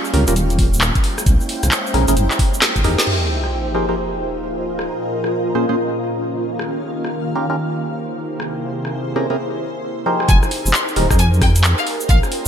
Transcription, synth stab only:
0.14 0.25 C#4 medium
0.14 0.25 F4 medium
0.14 0.25 G4 medium
0.14 0.25 A#4 medium
0.28 0.34 C#4 medium
0.28 0.34 F4 medium
0.28 0.34 G4 medium
0.28 0.34 A#4 medium
1.94 2.05 C#4 medium
1.94 2.05 E4 medium
1.94 2.05 G#4 medium
1.94 2.05 A#4 medium
2.08 2.15 C#4 medium
2.08 2.15 E4 medium
2.08 2.15 G#4 medium
2.08 2.15 A#4 medium
2.84 3.29 D#4 loud
2.84 3.29 G4 medium
2.84 3.29 G#4 medium
2.84 3.29 A#4 loud
3.75 3.86 F3 medium
3.75 3.86 D#4 medium
3.75 3.86 G4 medium
3.75 3.86 G#4 medium
3.75 3.86 A#4 medium
3.75 3.86 C5 medium
3.89 3.95 F3 medium
3.89 3.95 D#4 medium
3.89 3.95 G4 medium
3.89 3.95 G#4 medium
3.89 3.95 A#4 medium
3.89 3.95 C5 medium
5.55 5.66 A#2 medium
5.55 5.66 C#4 medium
5.55 5.66 F4 medium
5.55 5.66 G#4 medium
5.55 5.66 C5 medium
5.69 5.76 A#2 medium
5.69 5.76 C#4 medium
5.69 5.76 F4 medium
5.69 5.76 G#4 medium
5.69 5.76 C5 medium
7.36 7.47 D#3 medium
7.36 7.47 C#4 medium
7.36 7.47 F4 medium
7.36 7.47 G4 medium
7.36 7.47 A#4 medium
7.50 7.56 D#3 medium
7.50 7.56 C#4 medium
7.50 7.56 F4 medium
7.50 7.56 G4 medium
7.50 7.56 A#4 medium
9.16 9.27 C3 medium
9.16 9.27 C#4 medium
9.16 9.27 E4 medium
9.16 9.27 G4 medium
9.16 9.27 G#4 medium
9.16 9.27 A#4 medium
9.30 9.37 C3 medium
9.30 9.37 C#4 medium
9.30 9.37 E4 medium
9.30 9.37 G4 medium
9.30 9.37 G#4 medium
9.30 9.37 A#4 medium
10.06 10.51 F3 loud
10.06 10.51 D#4 medium
10.06 10.51 G4 medium
10.06 10.51 G#4 medium
10.06 10.51 A#4 medium
10.06 10.51 C5 loud
10.96 11.07 D#4 medium
10.96 11.07 G4 medium
10.96 11.07 G#4 medium
10.96 11.07 A#4 medium
11.10 11.17 D#4 medium
11.10 11.17 G4 medium
11.10 11.17 G#4 medium
11.10 11.17 A#4 medium

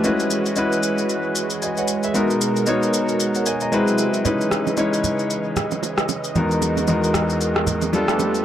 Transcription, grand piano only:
0.04 0.48 G#3 medium
0.04 0.48 C#4 medium
0.04 0.48 E4 medium
0.04 0.48 F#4 medium
0.04 0.48 B4 medium
0.56 1.41 G#3 medium
0.56 1.42 C#4 medium
0.56 1.42 E4 medium
0.56 1.42 F#4 medium
0.56 1.42 B4 medium
1.62 1.77 D#5 medium
1.62 1.77 G#5 medium
1.78 2.03 C#5 medium
1.78 2.02 F#5 medium
2.04 2.29 B4 medium
2.04 2.29 E5 medium
2.14 2.58 G#3 medium
2.14 2.58 B3 medium
2.14 2.58 D#4 medium
2.14 2.59 F#4 medium
2.14 2.59 A#4 medium
2.67 3.52 G#3 medium
2.67 3.52 B3 medium
2.67 3.52 D#4 medium
2.67 3.52 F#4 medium
2.67 3.20 C#5 medium
3.36 3.46 C#5 medium
3.36 3.46 F#5 medium
3.46 3.61 D#5 medium
3.46 3.61 G#5 medium
3.62 3.87 D#5 medium
3.62 3.86 A#5 medium
3.72 4.16 G#3 medium
3.72 4.16 C4 medium
3.72 4.16 E4 medium
3.72 4.16 F#4 medium
3.72 4.17 B4 loud
4.25 4.68 G#3 medium
4.25 4.69 C#4 medium
4.25 4.69 D#4 medium
4.25 4.69 E4 medium
4.25 4.69 B4 medium
4.77 5.62 G#3 medium
4.77 5.62 C#4 medium
4.77 5.63 D#4 medium
4.77 5.63 E4 medium
4.77 5.63 C#5 medium
6.35 6.79 E2 medium
6.35 6.79 G#3 medium
6.35 6.79 B3 medium
6.35 6.80 D#4 medium
6.35 6.80 F#4 medium
6.35 6.80 A#4 medium
6.88 7.73 E2 medium
6.88 7.73 G#3 medium
6.88 7.73 B3 medium
6.88 7.73 D#4 medium
6.88 7.74 F#4 medium
6.88 7.74 A#4 medium
7.93 8.37 G3 medium
7.93 8.37 B3 medium
7.93 8.37 D4 medium
7.93 8.37 F4 medium
7.93 8.38 A4 loud

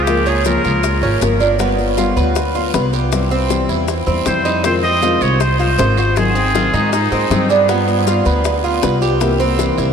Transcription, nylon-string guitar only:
0.07 0.25 C#3 medium
0.07 0.26 F3 medium
0.07 0.26 A#3 medium
0.07 0.25 F4 medium
0.07 0.24 A#4 medium
0.26 0.44 A#3 soft
0.26 0.45 F4 soft
0.26 0.44 A#4 medium
0.45 0.82 C#3 medium
0.45 0.82 F3 medium
0.45 0.82 A#3 medium
0.45 0.82 F4 medium
0.45 0.83 A#4 medium
0.83 muted nylon-string guitar stroke soft
1.01 1.20 A#3 soft
1.01 1.21 F4 soft
1.01 1.20 A#4 soft
1.20 1.39 C#3 medium
1.20 1.40 F3 medium
1.20 1.40 A#3 medium
1.20 1.40 F4 medium
1.20 1.38 A#4 medium
1.40 1.58 A#3 soft
1.40 1.59 F4 soft
1.40 1.58 A#4 medium
1.58 1.77 G3 medium
1.58 1.78 B3 medium
1.58 1.77 F4 medium
1.78 1.97 B3 soft
1.78 1.97 F4 soft
1.97 2.34 G3 medium
1.97 2.35 B3 medium
1.97 2.35 F4 medium
2.36 muted nylon-string guitar stroke medium
2.55 2.73 B3 soft
2.55 2.73 F4 soft
2.73 2.92 G3 medium
2.73 2.92 B3 medium
2.73 2.92 F4 medium
2.93 3.12 B3 soft
2.93 3.11 F4 soft
3.12 3.30 C3 medium
3.12 3.31 E3 medium
3.12 3.31 G3 medium
3.12 3.30 C4 medium
3.12 3.29 E4 medium
3.30 3.50 G3 soft
3.30 3.50 C4 soft
3.30 3.49 E4 soft
3.50 3.87 C3 medium
3.50 3.87 E3 medium
3.50 3.87 G3 medium
3.50 3.88 C4 medium
3.50 3.88 E4 medium
3.88 muted nylon-string guitar stroke medium
4.07 4.26 G3 soft
4.07 4.26 C4 soft
4.07 4.26 E4 medium
4.27 4.45 C3 medium
4.27 4.45 E3 medium
4.27 4.45 G3 medium
4.27 4.45 C4 medium
4.27 4.44 E4 medium
4.45 4.65 G3 soft
4.45 4.64 C4 soft
4.45 4.64 E4 medium
4.64 4.82 C3 medium
4.64 4.83 D#3 medium
4.64 4.83 G#3 medium
4.64 4.83 C4 medium
4.64 4.82 F4 medium
4.83 5.02 G#3 soft
4.83 5.02 C4 soft
4.83 5.02 F4 soft
5.02 5.39 C3 medium
5.02 5.39 D#3 medium
5.02 5.40 G#3 medium
5.02 5.40 C4 medium
5.02 5.40 F4 medium
5.40 muted nylon-string guitar stroke medium
5.59 5.78 G#3 soft
5.59 5.78 C4 soft
5.59 5.78 F4 soft
5.78 5.97 C3 medium
5.78 5.97 D#3 medium
5.78 5.97 G#3 medium
5.78 5.97 C4 medium
5.78 5.96 F4 medium
5.97 6.17 G#3 soft
5.97 6.16 C4 soft
5.97 6.16 F4 soft
6.16 6.35 D#3 medium
6.16 6.35 F#3 medium
6.16 6.35 C4 medium
6.16 6.35 D#4 medium
6.16 6.34 G#4 medium
6.36 6.54 C4 soft
6.36 6.54 D#4 soft
6.54 6.92 D#3 medium
6.54 6.92 F#3 medium
6.54 6.92 C4 medium
6.54 6.92 D#4 medium
6.54 6.92 G#4 medium
6.93 muted nylon-string guitar stroke medium
7.11 7.30 C4 soft
7.11 7.30 D#4 soft
7.11 7.30 G#4 soft
7.30 7.49 D#3 medium
7.30 7.49 F#3 medium
7.30 7.49 C4 medium
7.30 7.49 D#4 medium
7.30 7.48 G#4 medium
7.49 7.68 C4 soft
7.49 7.68 D#4 soft
7.49 7.68 G#4 soft
7.68 7.87 G3 medium
7.68 7.87 B3 medium
7.68 7.86 F4 medium
7.87 8.06 B3 soft
7.87 8.06 F4 medium
8.06 8.43 G3 medium
8.06 8.44 B3 medium
8.06 8.44 F4 medium
8.44 muted nylon-string guitar stroke medium
8.63 8.81 B3 soft
8.63 8.81 F4 medium
8.81 9.00 G3 medium
8.81 9.01 B3 medium
8.81 9.00 F4 medium
9.01 9.21 B3 soft
9.01 9.20 F4 medium
9.19 9.38 C3 medium
9.19 9.39 E3 medium
9.19 9.39 A#3 medium
9.19 9.39 C4 medium
9.19 9.38 E4 medium
9.39 9.58 A#3 soft
9.39 9.58 C4 soft
9.39 9.58 E4 soft
9.58 9.93 C3 medium
9.58 9.93 E3 medium
9.58 9.93 A#3 medium
9.58 9.93 C4 medium
9.58 9.93 E4 medium

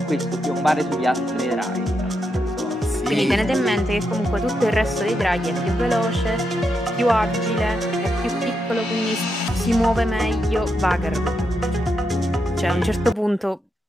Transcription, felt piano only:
0.00 0.19 F3 medium
0.44 0.57 F4 medium
0.68 0.90 C#4 medium
0.91 1.14 F#4 loud
1.15 1.38 C#4 medium
1.39 1.61 A#4 medium
1.63 1.86 F#3 medium
1.87 2.09 F#3 medium
2.34 2.48 F#4 medium
2.58 2.81 D#4 medium
2.82 3.05 G#4 loud
3.29 3.52 F#3 medium
3.53 3.76 F#4 medium
3.77 4.00 F3 medium
4.26 4.39 F4 medium
4.49 4.72 C#4 medium
4.73 4.95 G#4 loud
5.21 5.43 F3 medium
5.44 5.66 F4 loud
5.68 5.90 F3 medium
6.15 6.29 A#4 loud
6.39 6.62 F4 medium
6.63 6.85 C#5 loud
7.11 7.33 F3 medium
7.34 7.57 A#4 loud
7.58 7.81 F3 medium
8.05 8.19 F4 loud
8.29 8.52 C#4 medium
9.48 9.71 F#3 medium
9.96 10.10 F#4 loud
10.20 10.42 D#4 medium
10.43 10.66 G#4 loud
10.91 11.14 F#3 medium
11.15 11.38 F#4 loud
11.39 11.61 F3 medium
11.87 12.00 F4 loud
12.11 12.33 C#4 medium
12.34 12.57 G#4 loud
12.82 13.05 F3 medium
13.06 13.12 F4 loud

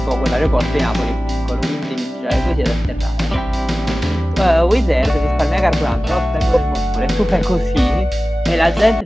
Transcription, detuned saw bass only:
0.00 1.61 A1 medium
2.32 2.62 B1 loud
2.66 4.02 A1 medium
4.03 4.33 E2 medium
4.37 5.02 B1 medium
5.05 6.73 B1 loud
6.76 7.75 F#1 medium
7.77 8.08 B1 loud
8.12 9.01 A1 medium

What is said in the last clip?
poco l'aeroporto di Napoli è piccolo, quindi devi girare così ad atterrare. Uh, Wizard per risparmiare carburante lo spengono il motore e tu fai così e la gente